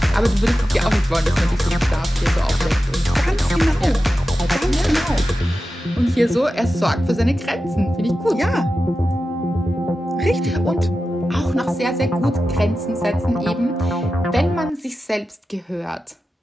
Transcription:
0.03 F2, kick, clap, closed hi-hat, tambourine
0.14 F1 G#2, snare, closed hi-hat, tambourine
0.25 F1, kick, cross-stick, open hi-hat, ride, tambourine
0.37 F1, closed hi-hat, tambourine
0.48 F3, kick, snare, clap, closed hi-hat, tambourine
0.59 F1 F2, cross-stick, closed hi-hat, tambourine
0.70 F1 F2, open hi-hat, ride, tambourine
0.81 F1 F3, snare, closed hi-hat, tambourine
0.92 F3, kick, cross-stick, clap, closed hi-hat, tambourine
1.04 F1, closed hi-hat, tambourine
1.15 F1, open hi-hat, ride, tambourine
1.26 F1 F2, cross-stick, closed hi-hat, tambourine
1.37 F3, kick, snare, clap, closed hi-hat, tambourine
1.49 F1 D#2, closed hi-hat, tambourine
1.60 F1 F2, cross-stick, snare, open hi-hat, ride, tambourine
1.71 F1 F3, snare, closed hi-hat, tambourine
1.82 F2, kick, clap, closed hi-hat, tambourine
1.93 F1 G#2, cross-stick, snare, closed hi-hat, tambourine
2.04 F1, open hi-hat, ride, tambourine
2.16 F1, snare, closed hi-hat, tambourine
2.27 F3, kick, cross-stick, snare, clap, closed hi-hat, tambourine
2.38 F1 F2, closed hi-hat, tambourine
2.49 F1 F2, snare, open hi-hat, ride, tambourine
2.60 F1 F3, cross-stick, snare, closed hi-hat, tambourine
2.71 F3, kick, snare, clap, closed hi-hat, tambourine
2.83 F1, closed hi-hat, tambourine
2.94 F1, cross-stick, open hi-hat, ride, tambourine
3.05 F1 F2, closed hi-hat, tambourine
3.16 F3, kick, snare, clap, closed hi-hat, tambourine
3.27 F1 D#2, cross-stick, closed hi-hat, tambourine
3.39 F1 F2, snare, open hi-hat, ride, tambourine
3.50 F1 F3, closed hi-hat, tambourine
3.61 F2, kick, cross-stick, clap, closed hi-hat, tambourine
3.72 F1 G#2, closed hi-hat, tambourine
3.83 F1, kick, open hi-hat, ride, tambourine
3.95 F1, cross-stick, closed hi-hat, tambourine
4.06 F3, kick, snare, clap, closed hi-hat, tambourine
4.17 F1 F2, closed hi-hat, tambourine
4.28 F1 F2, cross-stick, open hi-hat, ride, tambourine
4.39 F1 F3, snare, closed hi-hat, tambourine
4.50 F3, clap, closed hi-hat, tambourine
4.62 F1, cross-stick, closed hi-hat, tambourine
4.73 F1, snare, open hi-hat, ride, tambourine
4.79 snare, tambourine
4.84 F1 F2, snare, closed hi-hat, tambourine
4.90 snare, tambourine
4.95 F1, cross-stick, snare, clap, closed hi-hat, tambourine
5.07 F1, closed hi-hat, tambourine
5.18 F1, snare, open hi-hat, ride, tambourine
5.29 F1 F2, cross-stick, snare, closed hi-hat, tambourine
5.40 F2 F3 C4, crash
5.52 G#2
5.85 F3
5.96 F2
6.07 F2
6.19 F3
6.30 F3
6.63 F2
6.74 F3
6.86 D#2
6.97 F2
7.08 F3
7.19 F2
7.30 G#2
7.64 F3
7.75 F2
7.86 F2
7.98 F3
8.09 F3
8.42 F2
8.54 F3
8.65 D#2
8.76 F2
8.87 F3
8.98 F2
9.10 G#2
9.43 F3
9.55 F2
9.66 F2
9.77 F3
9.88 F3
10.22 F2
10.33 F3
10.44 D#2
10.55 F2
10.66 F3
10.77 F2
10.89 G#2
11.22 F3
11.34 F2
11.45 F2
11.56 F3
11.67 F3
12.01 G#2
12.12 F3
12.23 A#2
12.34 F2
12.46 F1
12.56 F2
12.68 G#2
13.01 F3
13.13 F2
13.24 F2
13.35 F3
13.46 F3
13.80 F2
13.91 F3
14.02 D#2
14.13 F2
14.24 F3
14.35 F2
14.47 G#2

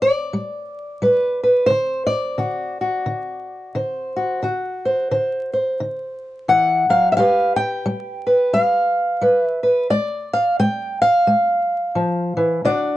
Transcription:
Already playing: G3
0.02 D5
0.33 G3
1.02 G3 B4
1.43 B4
1.66 D3 C5
2.07 D5
2.38 D3 F#4
2.81 F#4
3.06 D3
3.75 D3 C5
4.16 F#4
4.43 D3 F#4
4.85 C5
5.11 D3 C5
5.53 C5
5.80 D3
6.48 E3 F#5
6.89 F#3 F5
7.12 E5
7.17 G3 G4 B4 F5
7.56 G5
7.86 G3
8.27 B4
8.53 G3 F5
9.21 G3 B4
9.43 E5
9.63 B4
9.90 G#3 D5
10.33 F5
10.59 G#3 G5
11.02 F5
11.27 G#3
11.95 F3
12.37 E3
12.65 D3 D4 F#4 D5

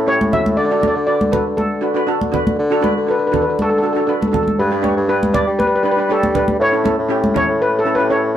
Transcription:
Already playing: A2
0.07 C#4 E4 G4 C#5
0.21 high conga
0.32 C#4 E4 F#4 E5, low conga
0.46 high conga
0.57 D3 D5
0.65 D5
0.71 D4 F#4 A4 D5
0.80 D4 F#4 A4 D5, high conga
0.88 D5
0.95 D3 D5
1.07 D4 F#4 B4 D5
1.21 high conga
1.31 D4 F#4 A4 B4, low conga
1.46 D3
1.57 A4, high conga
1.81 D4 F#4 B4
1.94 D4 F#4 B4
2.07 D4 F#4 A4
2.21 high conga
2.32 D4 F#4 B4, low conga
2.47 high conga
2.58 D3
2.70 D4 F#4 A4
2.81 D4 F#4 B4, high conga
2.97 D3
3.07 D4 F#4 A4 B4
3.19 B4
3.27 B4
3.32 D4 F#4 A4 B4, low conga
3.42 B4
3.47 D3 B4
3.59 A4, high conga
3.70 A4
3.78 D4 A4
3.83 F#4 A4
3.93 D4 F#4 A4
4.00 A4
4.07 D4 F#4 A4 B4
4.13 A4
4.21 A4, high conga
4.27 A4
4.32 D4 F#4 A4, low conga
4.43 A4
4.48 high conga
4.59 G2 B4
4.71 D4 G4 B4
4.82 D4 G4 C#5, high conga
4.97 G2
5.08 D4 G4 B4 D5
5.23 high conga
5.33 D4 G4 B4 D5, low conga
5.47 G3
5.59 B4, high conga
5.67 B4
5.76 B4
5.83 D4 G4 B4
5.92 B4
5.96 D4 G4 B4
6.09 D4 G4 A4 C#5
6.23 high conga
6.34 D4 G4 B4, low conga
6.48 high conga
6.59 A2 C#5
6.72 C#4 E4 A4
6.84 C#4 E4 A4, high conga
6.98 A2
7.09 C#4 E4 G4
7.24 high conga
7.34 C#4 E4 A4 C#5, low conga
7.48 A2
7.62 B4
7.79 A4
7.85 C#4 E4 A4
7.95 C#4 E4 B4
8.00 G4
8.10 C#4 E4 A4 C#5

